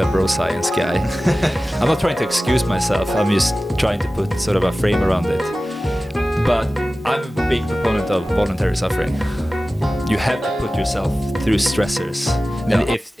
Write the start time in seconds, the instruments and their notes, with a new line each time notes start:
0.01 double bass C#2, fm electric piano F3 C4 C#4 G#4, kick, shaker
0.20 shaker
0.33 shaker
0.50 cross-stick, shaker
0.63 fm electric piano F3 C4 C#4 F#4, shaker
0.72 fm electric piano G#4
0.81 shaker
0.94 double bass C2, kick, shaker
1.11 shaker
1.25 double bass C#2, kick, shaker
1.42 shaker
1.56 fm electric piano G#4 C#5, kick, cross-stick, shaker
1.72 double bass C2, fm electric piano A#4 D#5, shaker
1.86 fm electric piano C5 F5, cross-stick, shaker
2.03 fm electric piano A#4 D#5, shaker
2.17 fm electric piano G#4 C#5, cross-stick, shaker
2.33 fm electric piano F4 C5, shaker
2.47 double bass A#1, fm electric piano F3 A#3 C#4 G#4, kick, shaker
2.65 shaker
2.78 shaker
2.95 kick, cross-stick, shaker
3.08 fm electric piano F3 A#3 C#4 F#4, shaker
3.17 fm electric piano G#4
3.26 shaker
3.39 double bass A#1, kick, shaker
3.56 shaker
3.70 double bass F1, kick, shaker
3.87 shaker
4.01 kick, cross-stick, shaker
4.17 double bass G#1, shaker
4.31 kick, cross-stick, shaker
4.48 double bass A#1, shaker
4.62 cross-stick, shaker
4.78 double bass A#1, shaker
4.91 double bass D#2, fm electric piano D#3 A#3 C#4 F#4, alto saxophone F#4, kick, shaker
5.10 shaker
5.23 alto saxophone A#4, shaker
5.40 alto saxophone G#4, cross-stick, shaker
5.52 fm electric piano D#3 A#3 C#4 F#4, shaker
5.70 shaker
5.84 double bass C#2, alto saxophone A#4, kick, shaker
6.01 shaker
6.14 double bass D#2, alto saxophone G#4, kick, shaker
6.32 shaker
6.45 kick, cross-stick, shaker
6.62 double bass C#2, shaker
6.76 alto saxophone F#4, cross-stick, shaker
6.93 shaker
7.07 alto saxophone A#4, cross-stick, shaker
7.23 shaker
7.36 double bass D#2, fm electric piano D#3 A#3 C#4 F#4, alto saxophone F#4, kick, shaker
7.54 shaker
7.68 alto saxophone A#4, shaker
7.85 alto saxophone G#4, kick, cross-stick, shaker
7.97 fm electric piano D#3 A#3 C#4 F#4, shaker
8.15 shaker
8.29 double bass D#2, alto saxophone A#4, kick, shaker
8.46 shaker
8.59 double bass A#1, kick, shaker
8.77 shaker
8.90 alto saxophone F#4, kick, cross-stick, shaker
9.07 double bass C#2, shaker
9.21 kick, cross-stick, shaker
9.38 double bass D#2, shaker
9.52 alto saxophone F#4, cross-stick, shaker
9.68 double bass G#1, shaker
9.81 double bass C#2, fm electric piano C#3 G#3 C4 F4, kick, shaker
9.99 shaker
10.13 shaker
10.29 cross-stick, shaker
10.42 fm electric piano G#3 C4 C#4 F4, shaker
10.60 shaker
10.74 double bass C2, kick, shaker
10.91 shaker
11.04 double bass C#2, kick, shaker
11.22 shaker
11.35 kick, cross-stick, shaker
11.52 double bass C2, shaker
11.66 cross-stick, shaker
11.83 shaker
11.96 cross-stick, shaker
12.13 shaker
12.26 double bass A#1, fm electric piano C#3 G#3 A#3 F4, kick, shaker
12.44 shaker
12.58 shaker
12.74 kick, cross-stick, shaker
12.87 fm electric piano C3 G#3 A#3 C4, shaker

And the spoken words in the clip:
a bro science guy. I'm not trying to excuse myself. I'm just trying to put sort of a frame around it. But I'm a big proponent of voluntary suffering. You have to put yourself through stressors, and if